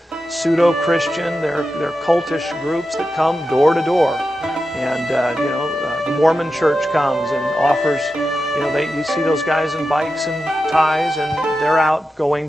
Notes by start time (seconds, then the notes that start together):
Already playing: A4 D5
0.11 E4 E5
0.58 D3 D4 D5
1.07 E4 E5
1.55 D4 D5
1.63 E5
1.71 D5
1.80 E5
1.89 D5
1.95 E5
2.04 D5
2.27 D4 D5
2.44 G5
2.51 E4 E5
2.94 A4
2.99 G4 G5
3.45 G4 G5
4.19 G4
4.41 E3 E4 E5
4.49 G5
4.55 E4 E5
5.30 E4
5.37 D4 D5
6.06 D4
6.11 A4 C5
6.19 D4 E4
6.24 G4 A4
6.28 C3 C4 C5
6.54 G3
6.79 C4
7.00 D4
7.22 G4 D5
7.65 G4
7.69 E4 E5
8.14 D3 D4 D5
8.61 E4 E5
9.08 C4 D5
9.28 D4
9.78 D4
9.99 E3 E4 E5
10.47 G4 G5
10.54 A5
10.60 G5
10.64 A4
10.72 G4 G5
11.37 C5 C6
11.43 A4 A5